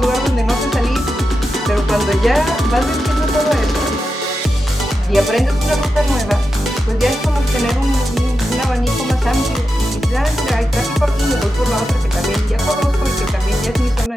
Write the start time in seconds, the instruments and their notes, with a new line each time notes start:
Already playing: analog synth pad C#3 F#3 A3 F#4, grand piano F#3 A3 C#4 A4, riser
0.03 analog synth bass F#1, synth bell A5, snare, open hi-hat
0.14 analog synth bass F#1, grand piano F#3 A3 C#4 A4, supersaw synth F#4 A4 B4, digital synth lead B5, closed hi-hat, shaker
0.26 analog synth bass F#1, kick, snare, closed hi-hat, shaker
0.38 shaker
0.49 analog synth bass F#1, grand piano F#3 A3 C#4 A4, supersaw synth F#4 A4 C#5, digital synth lead C#6, snare, open hi-hat
0.61 closed hi-hat, shaker
0.72 analog synth bass D2, analog synth pad D3, grand piano F#3 A3 C#4 A4, supersaw synth F#4 A4 C#5, digital synth lead C#6, synth bell D6, kick, snare, closed hi-hat, shaker
0.84 snare, shaker
0.96 analog synth bass D2, synth bell E6, snare, open hi-hat
1.07 grand piano F#3 A3 C#4 A4, supersaw synth F#4 A4 B4, digital synth lead B5, snare, closed hi-hat, shaker
1.19 analog synth bass D2, grand piano F#3 A3 C#4 A4, supersaw synth A4, digital synth lead C#6, kick, snare, closed hi-hat, shaker
1.31 snare, closed hi-hat, shaker
1.43 analog synth bass D1, snare, open hi-hat
1.54 grand piano F#3 A3 C#4 A4, supersaw synth F#4 A4 B4, digital synth lead B5, snare, closed hi-hat, shaker
1.65 analog synth bass D2, grand piano F#3 A3 C#4 A4, supersaw synth F#4 C#5, digital synth lead C#6, synth bell D6, kick, snare, closed hi-hat, shaker
1.77 analog synth bass D2, snare, closed hi-hat, shaker
1.89 analog synth bass D2, synth bell B5, snare, open hi-hat
2.00 analog synth bass D2, grand piano F#3 A3 C#4 A4, supersaw synth F#4 A4 B4, digital synth lead B5, snare, closed hi-hat, shaker
2.12 analog synth bass D2, grand piano F#3 A3 C#4 A4, supersaw synth C#5, digital synth lead C#6, kick, snare, closed hi-hat, shaker
2.24 snare, shaker
2.36 analog synth bass D2, snare, open hi-hat
2.47 grand piano F#3 A3 C#4 A4, supersaw synth F#4 A4 B4, digital synth lead B5, snare, closed hi-hat, shaker
2.58 analog synth bass D2, grand piano F#3 A3 C#4 A4, supersaw synth F#4 A4 C#5, digital synth lead C#6, synth bell D6, kick, snare, closed hi-hat, shaker
2.65 snare
2.70 snare, closed hi-hat, shaker
2.76 snare
2.81 analog synth bass D2, grand piano F#3 A3 C#4 A4, supersaw synth F#4 A4 C#5, digital synth lead C#6, synth bell E6, snare, open hi-hat
2.88 snare
2.94 snare, closed hi-hat, shaker
3.00 snare
3.05 analog synth bass D2, grand piano F#3 A3 C#4 A4, supersaw synth F#4 A4 C#5, digital synth lead C#6, kick, snare, closed hi-hat, shaker
3.11 snare
3.17 snare, closed hi-hat, shaker
3.23 snare
3.28 analog synth bass D1, grand piano F#3 A3 C#4 A4, supersaw synth F#4 A4 C#5, digital synth lead C#6, snare, open hi-hat
3.34 snare
3.40 snare, closed hi-hat, shaker
3.46 snare
3.51 analog synth bass D2, grand piano F#3 A3 C#4 A4, supersaw synth F#4 A4 C#5, digital synth lead C#6, synth bell D6, kick, snare, closed hi-hat, reverse cymbal, shaker
3.58 snare
3.64 analog synth bass D2, snare, closed hi-hat, shaker
3.69 snare
3.74 analog synth bass D2, grand piano F#3 A3 C#4 A4, supersaw synth F#4 A4 C#5, digital synth lead C#6, snare, open hi-hat
3.81 snare
3.87 analog synth bass D2, snare, closed hi-hat, shaker
3.93 snare
3.98 supersaw synth F#4 A4 C#5
4.21 supersaw synth F#4 A4 C#5
4.45 analog synth bass G1, analog synth pad D3 A3 B3 G4, supersaw synth B3 D4 G4 A4 D5, digital synth lead D6, kick, closed hi-hat, crash, shaker
4.57 closed hi-hat, shaker
4.68 analog synth bass G1, clap, open hi-hat
4.80 supersaw synth B3 D4 G4 A4 B4, digital synth lead B5, cross-stick, closed hi-hat, shaker
4.91 analog synth bass G1, kick, clap, closed hi-hat, shaker
5.03 closed hi-hat, shaker
5.15 analog synth bass G2, supersaw synth B3 D4 G4 A4 D5, digital synth lead D6, open hi-hat
5.27 closed hi-hat, shaker
5.38 analog synth bass G1, kick, closed hi-hat, shaker
5.50 analog synth bass G1, cross-stick, closed hi-hat, shaker
5.61 analog synth bass G1, supersaw synth B3 D4 G4 A4 D5, digital synth lead D6, open hi-hat
5.73 analog synth bass G1, closed hi-hat, shaker
5.84 analog synth bass G1, kick, clap, closed hi-hat, shaker
5.96 supersaw synth B3 D4 G4 A4 B4, digital synth lead B5, closed hi-hat, shaker
6.08 analog synth bass G1, open hi-hat
6.19 closed hi-hat, shaker
6.31 analog synth bass G1, supersaw synth B3 D4 G4 A4 D5, digital synth lead D6, kick, closed hi-hat, shaker
6.43 closed hi-hat, shaker
6.54 analog synth bass G1, clap, open hi-hat
6.66 supersaw synth B3 D4 G4 A4 B4, digital synth lead B5, cross-stick, closed hi-hat, shaker
6.77 analog synth bass G1, kick, clap, closed hi-hat, shaker
6.89 closed hi-hat, shaker
7.01 analog synth bass G2, supersaw synth B3 D4 G4 A4 D5, digital synth lead D6, open hi-hat
7.12 closed hi-hat, shaker
7.24 analog synth bass G1, kick, closed hi-hat, shaker
7.36 analog synth bass G1, cross-stick, closed hi-hat, shaker
7.47 analog synth bass G1, supersaw synth B3 D4 G4 A4 D5, digital synth lead D6, open hi-hat
7.59 analog synth bass G1, closed hi-hat, shaker
7.70 analog synth bass G1, kick, clap, closed hi-hat, shaker
7.82 supersaw synth B3 D4 G4 A4 B4, digital synth lead B5, closed hi-hat, shaker
7.94 analog synth bass G1, open hi-hat
8.05 open hi-hat, shaker
8.17 analog synth bass A1, analog synth pad C#3 E3 E4, supersaw synth E4 A4 C#5, digital synth lead C#6, kick, closed hi-hat, shaker
8.29 closed hi-hat, shaker
8.40 analog synth bass A1, clap, open hi-hat
8.52 supersaw synth E4 A4 B4, digital synth lead B5, cross-stick, closed hi-hat, shaker
8.63 analog synth bass A1, kick, clap, closed hi-hat, shaker
8.75 closed hi-hat, shaker
8.87 analog synth bass A2, supersaw synth E4 A4 C#5, digital synth lead C#6, open hi-hat
8.99 closed hi-hat, shaker
9.10 analog synth bass A1, kick, closed hi-hat, shaker
9.22 analog synth bass A1, cross-stick, closed hi-hat, shaker
9.33 analog synth bass A1, supersaw synth E4 A4 C#5, digital synth lead C#6, open hi-hat
9.45 analog synth bass A1, closed hi-hat, shaker
9.56 analog synth bass A1, kick, clap, closed hi-hat, shaker
9.68 supersaw synth E4 A4 B4, digital synth lead B5, closed hi-hat, shaker
9.80 analog synth bass A1, open hi-hat
9.91 closed hi-hat, shaker
10.03 analog synth bass A1, supersaw synth E4 A4 C#5, analog synth pad F#4, digital synth lead C#6, kick, closed hi-hat, shaker
10.15 closed hi-hat, shaker
10.26 analog synth bass A1, clap, open hi-hat
10.38 supersaw synth E4 A4 B4, digital synth lead B5, cross-stick, closed hi-hat, shaker
10.49 analog synth bass A1, kick, clap, closed hi-hat, shaker
10.61 closed hi-hat, shaker
10.73 analog synth bass A2, supersaw synth E4 A4 C#5, digital synth lead C#6, open hi-hat
10.84 closed hi-hat, shaker
10.96 analog synth bass A1, kick, closed hi-hat, shaker
11.08 analog synth bass A1, cross-stick, closed hi-hat, shaker
11.19 analog synth bass A1, supersaw synth E4 A4 F#5, digital synth lead F#6, open hi-hat
11.31 analog synth bass A1, closed hi-hat, shaker
11.42 analog synth bass A1, kick, clap, closed hi-hat, shaker
11.54 supersaw synth E4 A4 B4, digital synth lead B5, closed hi-hat, shaker
11.66 analog synth bass A2, supersaw synth E4 A4 B4, digital synth lead B5, open hi-hat
11.77 open hi-hat, shaker
11.89 analog synth bass F#1, analog synth pad F#3 A3 F#4, supersaw synth F#4 A4 C#5, digital synth lead C#6, kick, closed hi-hat, shaker
12.01 closed hi-hat, shaker
12.12 analog synth bass F#1, clap, open hi-hat
12.24 supersaw synth F#4 A4 B4, digital synth lead B5, cross-stick, closed hi-hat, shaker
12.35 analog synth bass F#1, kick, clap, closed hi-hat, shaker
12.47 closed hi-hat, shaker
12.59 analog synth bass F#2, supersaw synth F#4 A4 C#5, digital synth lead C#6, open hi-hat
12.70 closed hi-hat, shaker
12.82 analog synth bass F#1, kick, closed hi-hat, shaker
12.94 analog synth bass F#1, cross-stick, closed hi-hat, shaker
13.05 analog synth bass F#1, supersaw synth F#4 A4 C#5, digital synth lead C#6, open hi-hat
13.17 analog synth bass F#1, closed hi-hat, shaker
13.28 analog synth bass F#1, kick, clap, closed hi-hat, shaker
13.40 supersaw synth F#4 A4 B4, digital synth lead B5, closed hi-hat, shaker
13.52 analog synth bass F#1, open hi-hat
13.64 closed hi-hat, shaker
13.75 analog synth bass F#1, supersaw synth F#4 A4 C#5, digital synth lead C#6, kick, closed hi-hat, shaker
13.87 closed hi-hat, shaker
13.98 analog synth bass F#1, clap, open hi-hat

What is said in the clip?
lugar donde no sé salir, pero cuando ya vas venciendo todo eso y aprendes una ruta nueva, pues ya es como tener un, un, abanico más amplio. Dices, ah, mira, hay tráfico aquí, me voy por la otra que también ya conozco y que también ya es mi zona